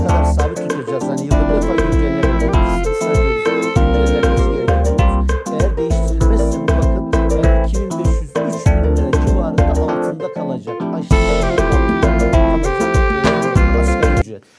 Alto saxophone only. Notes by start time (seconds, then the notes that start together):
1.33 D4
1.63 E4
2.49 G4
2.55 F4
2.86 A4
3.77 A#4
11.12 A4
11.43 G4
11.50 F4
11.58 G4
12.04 F4
12.34 E4
12.65 G4
13.57 F4
13.88 F4